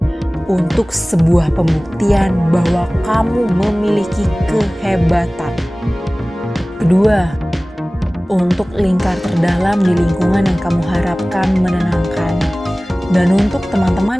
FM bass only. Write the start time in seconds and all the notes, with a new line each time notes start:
0.34 D#2
0.58 D#3
0.71 D#2
0.95 G#1
1.19 A#1
1.31 A#1
1.56 A#1
1.68 A#1
1.92 A#2
2.29 A#1
2.53 A#2
2.66 A#1
2.90 C#2
3.14 D#2
3.27 D#2
3.51 D#2
3.63 D#2
3.88 D#3
4.24 D#2
4.48 D#3
4.61 D#2
4.85 A#1
5.21 A#1
5.46 A#1
5.58 A#1
5.82 A#2
6.19 A#1
6.43 A#2
6.56 A#1
6.80 C#2
7.04 D#2
7.17 D#2
7.41 D#2
7.53 D#2
7.78 D#3
8.02 F2
8.14 F2
8.39 F3
8.51 F2
8.75 F#1
9.00 G#1
9.24 G#2
9.61 G#1
9.85 G#2
9.97 G#1
10.22 G#1
10.34 G#1
10.46 D#2
10.70 G#1
10.95 G#1
11.19 G#2
11.56 G#1
11.80 G#2
11.92 G#1
12.17 G#1
12.29 G#1
12.41 D#2
12.66 G#1
12.90 F#1
13.14 F#2
13.51 F#1
13.75 F#2
13.88 F#1